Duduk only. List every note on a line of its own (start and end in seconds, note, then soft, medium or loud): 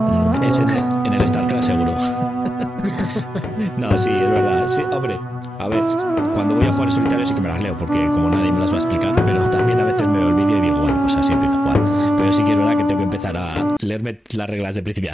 0.00 0.35 A3 medium
0.33 0.77 C#4 loud
0.75 2.97 B3 medium
3.89 5.22 F#4 loud
5.71 6.02 E4 medium
6.00 6.12 F#4 medium
6.10 6.21 E4 medium
6.19 6.31 D4 medium
6.30 6.41 E4 medium
6.40 6.64 D4 medium
6.62 7.48 C#4 medium
7.89 8.76 D4 medium
8.74 9.17 E4 medium
9.16 10.03 F#4 loud
10.01 10.90 D4 loud
10.88 11.75 C#4 medium
11.75 13.23 D4 loud
13.54 13.77 D4 medium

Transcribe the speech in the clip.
Mm, es en el, en el StarCraft seguro. no, sí, es verdad. Sí, hombre, a ver, cuando voy a jugar en solitario sí que me las leo, porque como nadie me las va a explicar, pero también a veces me veo el vídeo y digo, bueno, pues así empiezo a jugar. Pero sí que es verdad que tengo que empezar a leerme las reglas de principio